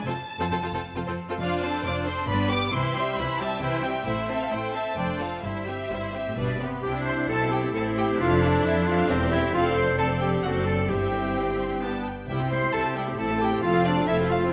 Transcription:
0.04 double bass section F1, cello section F2, viola section C4 F4, violin section A4 C5 A5
0.38 cello section F2, viola section C4 F4, violin section A4 C5
0.49 double bass section F1, cello section F2, viola section C4 F4, violin section A4 C5
0.61 cello section F2, viola section C4 F4, violin section F4 A4
0.72 double bass section F1, cello section F2, viola section C4 F4, violin section A4 C5
0.95 double bass section F1, cello section F2, viola section C4 F4, violin section F4 A4
1.06 cello section F2, viola section C4 F4, violin section A4 C5
1.28 cello section F2, viola section C4 F4, violin section F4 A4
1.39 double bass section F1, cello section F2, viola section D4 F4, violin section C5 D5 F5
1.61 viola section C4 D4, violin section A4 C5 A5
1.84 double bass section F1, cello section F2, viola section D4 F4, violin section C5 D5 D6
2.05 viola section C4 D4, violin section A4 C5 C6
2.27 double bass section G1, cello section G2, viola section B3 D4, violin section B4 D5 B5
2.49 viola section G3 B3, violin section G4 B4 D6
2.72 double bass section C2, cello section C3, viola section E3 E4, violin section E4 C5 C6
2.95 viola section G3 C4, violin section G4 E5
3.16 double bass section C2, cello section C3, viola section E3 E4, violin section E4 C5 B5
3.39 viola section G3 C4, violin section G4 E5 A5
3.61 double bass section C2, cello section C3, viola section E3 E4, violin section E4 C5 G5
3.83 viola section G3 C4, violin section G4 E5
4.05 double bass section A1, cello section A2, viola section A3 E4, violin section C5 E5
4.27 viola section C4, violin section A4 E5
4.41 violin section F5
4.50 double bass section A1, cello section A2, viola section A3 E4, violin section C5 G5
4.72 viola section C4, violin section A4 E5 A5
4.95 double bass section F1, cello section F2, viola section A3 D4, violin section C5 D5 G5
5.19 viola section C4 F4, violin section A4 C5 F5
5.42 double bass section G1, cello section G2, viola section G3 E4, violin section E4 C5 E5
5.67 viola section C4 G4, violin section G4 E5
5.89 double bass section G1, cello section G2, viola section G3 E4, violin section E4 C5
6.13 viola section C4 G4, violin section G4 E5
6.27 cello section A2
6.37 double bass section G1, cello section B2, viola section G3 D4, violin section B4 D5
6.60 cello section C3, viola section B3, violin section G4 B4
6.83 double bass section C2, cello section C3, french horn section C4 E4, viola section D4 E4, clarinet G4, violin section C5 G5
7.05 clarinet C5, violin section C6
7.29 double bass section B1, cello section B2, viola section C4 E4, clarinet A4, violin section A5
7.51 clarinet G4, violin section G5
7.74 double bass section A1, cello section A2, viola section C4 E4, french horn section C4 E4, clarinet A4, violin section C5 A5
7.97 clarinet G4, violin section G5
8.19 double bass section F1, cello section F2, french horn section C4 A4, viola section D4, clarinet F4, violin section A4 F5
8.42 clarinet D4, violin section D5
8.65 double bass section F2, cello section F3, clarinet E4, violin section A4 E5
8.87 clarinet F4, violin section F5
9.09 double bass section E1, cello section E2, clarinet C4, viola section C4 G4, french horn section C4 G4, violin section C5
9.30 clarinet E4, violin section E5
9.53 double bass section F1, cello section F2, french horn section C4 D4, viola section C4 A4, clarinet F4, violin section D5 F5
9.75 clarinet C5, violin section C6
9.98 viola section C4 A4, french horn section C4 D4, clarinet A4, violin section D5 A5
10.20 clarinet G4, violin section G5
10.43 double bass section F#1, cello section F#2, viola section C4 A4, french horn section C4 D4, clarinet F#4, violin section D5 F#5
10.66 clarinet A4, violin section A5
10.88 double bass section G1, timpani G2, cello section G2, viola section C4 G4, french horn section C4 E4, clarinet G4, violin section E5 G5
11.37 violin section G5
11.60 violin section C6
11.82 french horn section B3 D4, viola section B3 G4, violin section A5
12.06 violin section G5
12.27 double bass section C2, timpani C3, cello section C3, viola section G3 E4, french horn section C4 E4, clarinet G4, violin section E5 G5
12.40 viola section C4 G4, violin section C5
12.50 viola section G3 E4, clarinet C5, violin section E5 C6
12.62 viola section C4 G4, violin section C5
12.72 double bass section C2, cello section C3, viola section G3 E4, clarinet A4, violin section E5 A5
12.84 viola section C4 G4, violin section C5
12.96 viola section G3 E4, clarinet G4, violin section E5 G5
13.07 viola section C4 G4, violin section C5
13.18 double bass section A1, cello section A2, viola section A3 E4, french horn section C4 E4, violin section A4 A5, clarinet A4
13.29 viola section C4 A4, violin section C5
13.39 viola section A3 E4, clarinet G4, violin section A4 G5
13.52 viola section C4 A4, violin section C5
13.62 double bass section F1, cello section F2, viola section A3 A4, french horn section C4 A4, clarinet F4, violin section F5
13.75 viola section C4 F4, violin section C5
13.85 viola section A3 A4, clarinet D4, violin section D5 F5
13.97 viola section C4 F4, violin section C5
14.07 double bass section F1, cello section F2, viola section A3 A4, clarinet E4, violin section E5 F5
14.20 viola section C4 F4, violin section C5
14.30 viola section A3 A4, clarinet F4, violin section F5
14.41 viola section C4 F4, violin section C5

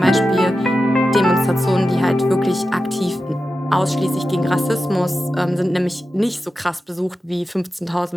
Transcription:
0.03 felt piano C3 G3
0.08 string section C3 A3 G4, felt piano E4, clean electric guitar G4
0.14 felt piano A4
0.38 clean electric guitar A4
0.66 clean electric guitar B4
0.95 clean electric guitar C5
1.15 clean electric guitar B4
1.24 clean electric guitar A4
3.18 string section D3 C4 F4

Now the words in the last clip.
Beispiel Demonstrationen, die halt wirklich aktiv ausschließlich gegen Rassismus ähm, sind nämlich nicht so krass besucht wie 15.000